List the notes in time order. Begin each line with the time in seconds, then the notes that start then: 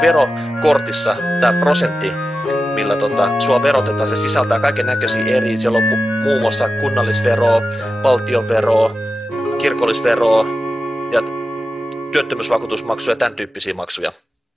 Already playing: A#2 F4 A#4 C#5 G#6
0.21 D#5
0.54 C#5 F6
0.71 F#6
0.86 F6
1.15 F3 F4 G#4 C5 G#6
1.20 F3
1.67 F#6
1.82 D#3 C5 F6
2.16 D#6
2.33 C#6
2.44 F4 G#4 C#5
2.48 C#3 D#6
3.08 A#2 F4 G#4 C#5
3.12 C#6
3.73 G#2 D#4 G#4 C5 D#6
4.07 A#4
4.43 C5
4.75 F#6
5.05 A2 C#4 E4 C#5 G#6
5.74 C#5 A6
5.92 G#6
6.09 F#6
6.39 G#2 C#4 G#4 D#5 G#6
6.43 G#2
6.78 C#5
7.47 F6
7.79 G#2 C4 G#4 C5 D#5 D#6
7.84 G#2
8.56 G#4
8.93 C5
9.30 C#3 F4 C#6
9.38 C#4
9.45 G#4
9.52 F5
9.59 G#4